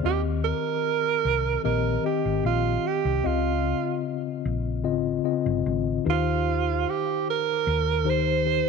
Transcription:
0.03 D#2 D#3 C4 G4 D#5
0.45 A#4
1.25 C2
1.63 A#1 D#3 C4 G4 A#4 D#5
2.03 D#3 C4 G4 D#5
2.25 G#1
2.45 A#1 F4
2.87 G4
3.05 C2
3.23 C#2 C#3 C4 F4 D#5
4.45 A#1
4.84 G#1 C#3 C4 F4 D#5
5.24 C#3 C4 F4 D#5
5.46 G1
5.66 G#1
6.05 D#2 D#3 D#4 G4 B4
6.10 F4
6.89 G4
7.30 A#4
7.67 D#2
8.05 D#3 D#4 G4 C5
8.10 C5
8.46 D#3 D#4 G4 C5

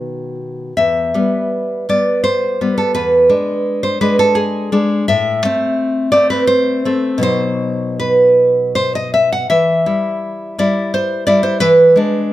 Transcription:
Already playing: B2 D#3 B3 F#4
0.77 E2 E5
1.14 G3 B3
1.89 G3 B3 D5
2.24 C5
2.61 G3 B3
2.78 A4
2.95 E2 B4
3.29 G#3 D4
3.83 C5
4.01 G#3 D4 B4
4.19 A4
4.35 G#4
4.72 G#3 D4
5.08 A2 E5
5.45 A3 C4
6.12 A3 C4 D5
6.30 B4
6.47 C5
6.85 A3 C4
7.18 B2 F#3 D#4
7.23 C5
8.00 B4
8.75 C5
8.95 D#5
9.14 E5
9.32 F#5
9.50 E3 E5
9.86 G3 E4
10.58 G3 E4 D5
10.94 C5
11.27 G3 E4 D5
11.43 C5
11.60 E3 B4
11.96 G#3 D4

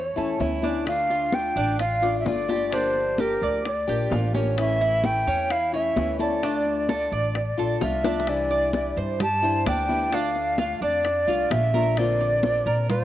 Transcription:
Already playing: E2 C#5
0.16 E2 A3 C#4 E4 A4, high bongo, high conga
0.39 D2 E3 A3 C#4 E4, high bongo, low bongo, high conga
0.62 A3 C#4 D4 E4, high bongo, high conga
0.86 D3 A3 D4 F4 F5, high bongo, high conga
1.10 F4, high conga
1.32 D3 A3 D4 F4 G5, high bongo, high conga
1.56 A1 D4, high bongo
1.79 F4 F5, muted nylon-string guitar stroke, high bongo, high conga
2.02 A3 D4 F4 D5, high bongo, high conga
2.20 E5
2.25 G1 D3 A3 D4 F4 D5, high bongo, low bongo, high conga
2.48 A3 D4 F4 G4, high bongo, high conga
2.72 D3 F3 A#3 D4 G4 C5, high bongo, high conga
2.95 high conga
3.18 F3 A#3 D4 G4 A#4, high bongo, high conga
3.42 D2 D5, high bongo, high conga
3.65 D5, muted nylon-string guitar stroke, high bongo, high conga
3.87 A#1 F3 A#3 D4 G4, high bongo, high conga
4.10 A1 F3 A#3 D4 F4 G4, high bongo, low bongo, high conga
4.34 F3 A#3 C#4 D4 G4, high bongo, high conga
4.57 E3 A3 C#4 E4 E5, high bongo, high conga
4.81 E4, high conga
5.04 E3 A3 C#4 E4 G5, high bongo, high conga
5.27 E2 C#4, high bongo
5.50 E4 F5, muted nylon-string guitar stroke, high bongo, high conga
5.73 A3 C#4 E4 C#5 E5, high bongo, high conga
5.96 D2 E3 A3 C#4 E4, high bongo, low bongo, high conga
6.19 A3 C#4 E4 A4 D5, high bongo, high conga
6.42 D3 A3 D4 F4, high bongo, high conga
6.66 high conga
6.88 D3 A3 D4 F4 A4, high bongo, high conga
7.12 A1 D5, high bongo, high conga
7.35 muted nylon-string guitar stroke, high bongo, high conga
7.58 A#1 A3 D4 F4 A4, high bongo, high conga
7.81 C2 D3 A3 D4 F4 E5, high bongo, low bongo, high conga
8.04 A3 D4 F4, high bongo, high conga
8.20 low bongo
8.27 C3 E3 G3 D4 E4 D5, high bongo, high conga
8.50 D5, high bongo, high conga
8.73 E3 G3 D4 E4, high bongo, high conga
8.97 G2 C5, high bongo, high conga
9.20 G4 A5, muted nylon-string guitar stroke, high bongo, high conga, low conga
9.42 E3 G3 D4 E4 C5, high bongo, high conga
9.65 D2 E3 G3 D4 E4 G5, high bongo, low bongo, high conga
9.89 E3 G3 D4 E4, high conga
10.11 D3 A3 D4 F4 F5, high bongo, high conga
10.35 high bongo, high conga
10.58 D3 A3 D4 F4, high bongo, high conga
10.81 F2 D4 D5, high bongo, high conga
11.05 muted nylon-string guitar stroke, high bongo, high conga
11.27 C2 A3 D4 F4, high bongo, high conga
11.50 A#1 D3 A3 D4 F4 E5, high bongo, low bongo, high conga
11.74 A3 D4 F4 A#4, high conga
11.97 D3 A#3 C4 F4 D5, high bongo, high conga
12.20 D5, high bongo, high conga
12.43 D3 A#3 C4 F4, high bongo, high conga
12.66 A#2 A#4, high bongo, high conga
12.89 F4 C5, muted nylon-string guitar stroke, high bongo, high conga, low conga

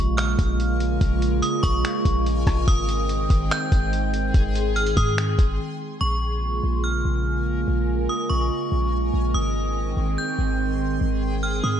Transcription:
Already playing: A#1 C#3 G#3 A#3 F4 A#4 G#5 C#6
0.17 F6, finger snap, closed hi-hat
0.39 A#1, kick, closed hi-hat
0.60 closed hi-hat
0.80 closed hi-hat
1.01 A#1, kick, closed hi-hat
1.22 closed hi-hat
1.42 D#6, closed hi-hat
1.63 A#1 C#6, kick, closed hi-hat
1.85 finger snap, closed hi-hat
2.05 A#1, kick, closed hi-hat
2.26 closed hi-hat
2.47 A#1, kick, cross-stick, closed hi-hat
2.68 G#1 D#3 C4 G#4 G5 C6 D#6, kick, closed hi-hat
2.89 closed hi-hat
3.09 closed hi-hat
3.30 G#1, kick, closed hi-hat
3.51 G6, finger snap, closed hi-hat
3.72 G#1, kick, closed hi-hat
3.93 closed hi-hat
4.14 closed hi-hat
4.34 G#1, kick, closed hi-hat
4.55 closed hi-hat
4.76 F6, closed hi-hat
4.87 closed hi-hat
4.97 G#2 D#6, kick, closed hi-hat
5.18 finger snap, closed hi-hat
5.39 G#1, kick, closed hi-hat
6.01 A#1 C#3 G#3 A#3 F4 A#4 G#5 C#6
6.64 A#1
6.84 F6
7.05 A#1
7.68 A#1
8.09 D#6
8.30 A#1 C#6
8.72 A#1
9.14 A#1
9.34 G#1 D#3 C4 G#4 G5 C6 D#6
9.97 G#1
10.18 G6
10.39 G#1
11.01 G#1
11.43 F6
11.64 G#2 D#6

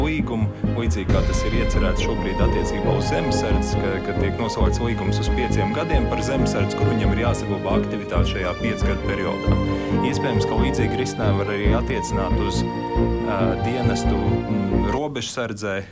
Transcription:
Already playing: D#3 G#3 C4 D#4 D#5
0.00 C4 G#4
0.19 G#1 G#2 C4 G#4, taiko high
0.41 G#2 C4 D#4 C5, taiko low-mid
0.64 G#1 G#2 C4 G#4 D#5, taiko high
0.87 G#2 C4 G#4, taiko low
1.09 F1 F2 F3 G#3 C4 G#4 C5 C6, concert bass drum, taiko, crash, impact
1.31 F2 G#3
1.52 F1 F2 G#3
1.74 F2 G#3, taiko
1.96 F1 F2 A#4 A#5
2.00 G#3
2.17 F2
2.22 G#3
2.40 F1 F2 G#3, taiko
2.62 F2 G#3
2.83 F1 F2 G#4 G#5
2.89 G#3
3.06 F2, taiko low-mid
3.12 G#3
3.28 F1 F2, taiko low-mid
3.34 G#3
3.50 F2, taiko
3.54 G#3
3.71 F1 F2 F4 F5, taiko low-mid
3.76 G#3
3.93 F2
3.98 G#3
4.15 F1 F2
4.19 G#3
4.38 A#4 A#5
4.58 G#1 G#2 D#3 G#3 C4 G#4 G#5, taiko
4.64 G#3 C4
4.82 G#2 G#3
5.04 G#1 G#2 G#3
5.27 G#2 G#3, taiko
5.49 G#1 G#2 G#3
5.71 G#2 G#3
5.93 G#1 G#2 G#3, taiko
6.15 G#2 G#3
6.36 G#1 G#2 G#3 F4 F5
6.59 G#2 G#3, taiko low-mid
6.80 G#1 G#2 G#3, taiko low-mid
7.03 G#2 G#3, taiko
7.25 G#1 G#2 G#3 D#4 D#5, taiko low-mid
7.48 G#2 G#3
7.70 G#1 G#2 G#3
8.13 G1 G2 D3 A#3 D4 G4 D5 D6, taiko
8.37 G2 A#3
8.59 G1 G2 A#3
8.81 G2 A#3, taiko
9.02 G1 G2 A#3 C5 C6
9.25 G2 A#3
9.46 G1 G2 A#3, taiko
9.68 G2 A#3
9.90 G1 G2 A#3 A#4 A#5
10.13 G2 A#3, taiko low-mid
10.34 G1 G2 A#3, taiko low-mid
10.56 G2 A#3, taiko
10.77 G1 G2 A#3 G4 G5, taiko low-mid
10.99 G2 A#3
11.21 G1 G2 A#3
11.43 C5 C6
11.64 A#1 A#2 F3 A#3 D4 F4 A#4 A#5, taiko
11.88 A#2 F3
12.09 A#1 A#2 F3
12.30 A#2 F3, taiko
12.53 A#1 A#2 F3
12.75 A#2 F3
12.96 A#1 A#2 F3, taiko
13.18 A#2 F3
13.40 A#1 A#2 F3 G4 G5
13.61 A#2 F3, taiko low-mid
13.82 A#1 A#2 F3, taiko low-mid
14.05 A#2 F3, taiko
14.27 A#1 A#2 F3 F4 F5, taiko low-mid
14.48 A#2 F3
14.70 A#1 A#2 F3 A#4 A#5

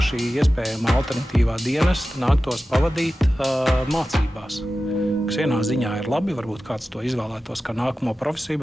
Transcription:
Already playing: G#3 D#4 B4
0.19 open hi-hat
0.42 kick
0.65 open hi-hat
0.88 kick, clap
1.12 open hi-hat
1.35 kick
1.58 open hi-hat
1.81 kick, clap
2.05 open hi-hat
2.28 kick
2.51 open hi-hat
2.74 kick, clap
2.98 open hi-hat
3.21 kick
3.44 open hi-hat
3.67 kick, clap
3.91 open hi-hat
4.14 G#3 D#4 B4, kick, clap

